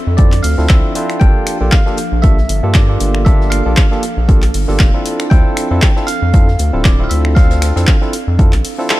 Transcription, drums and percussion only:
0.18 kick, closed hi-hat
0.32 clap, open hi-hat
0.43 open hi-hat
0.58 snare
0.69 kick, snare, clap, closed hi-hat
0.95 closed hi-hat, open hi-hat
1.10 finger snap, closed hi-hat
1.21 kick, closed hi-hat
1.47 finger snap, closed hi-hat, open hi-hat
1.72 kick, snare, clap, closed hi-hat
1.86 snare
1.97 closed hi-hat, open hi-hat
2.23 kick, closed hi-hat
2.38 snare
2.49 closed hi-hat, open hi-hat
2.74 kick, snare, clap, closed hi-hat
3.00 closed hi-hat, open hi-hat
3.15 finger snap
3.26 kick, closed hi-hat
3.41 snare
3.52 finger snap, closed hi-hat, open hi-hat
3.77 kick, snare, clap, closed hi-hat
3.91 snare
4.03 closed hi-hat, open hi-hat
4.29 kick, closed hi-hat
4.42 clap, open hi-hat
4.54 open hi-hat
4.68 snare
4.79 kick, snare, clap, closed hi-hat
5.06 closed hi-hat, open hi-hat
5.19 finger snap, closed hi-hat
5.31 kick, closed hi-hat
5.57 finger snap, closed hi-hat, open hi-hat
5.82 kick, snare, clap, closed hi-hat
5.96 snare
6.08 closed hi-hat, open hi-hat
6.33 kick, closed hi-hat
6.48 snare
6.59 closed hi-hat, open hi-hat
6.85 kick, snare, clap, closed hi-hat
7.11 open hi-hat
7.25 finger snap
7.36 kick, snare, closed hi-hat
7.50 snare, closed hi-hat
7.62 finger snap, snare, closed hi-hat, open hi-hat
7.76 snare, closed hi-hat
7.87 kick, snare, clap, closed hi-hat
8.01 snare
8.13 closed hi-hat, open hi-hat
8.39 kick, closed hi-hat
8.53 clap, open hi-hat
8.65 open hi-hat
8.79 snare
8.90 snare, clap, closed hi-hat

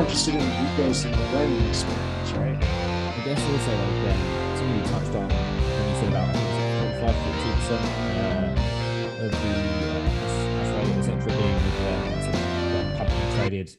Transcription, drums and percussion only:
0.40 snare, open hi-hat
0.65 snare
0.87 snare
1.14 kick, open hi-hat
1.60 kick
1.87 snare, open hi-hat
2.62 kick, open hi-hat
3.36 snare, open hi-hat
3.60 snare
4.10 kick, open hi-hat
4.84 snare, open hi-hat
5.31 kick
5.59 kick, open hi-hat
6.33 snare, open hi-hat
6.58 snare
7.08 kick, open hi-hat
7.54 kick
7.83 snare, open hi-hat
8.57 kick, open hi-hat
9.32 snare, open hi-hat
9.80 snare
10.06 kick, open hi-hat
10.83 snare
11.05 high tom
11.29 mid tom
11.44 floor tom
11.57 kick, open hi-hat
12.33 snare, open hi-hat
13.08 kick, open hi-hat

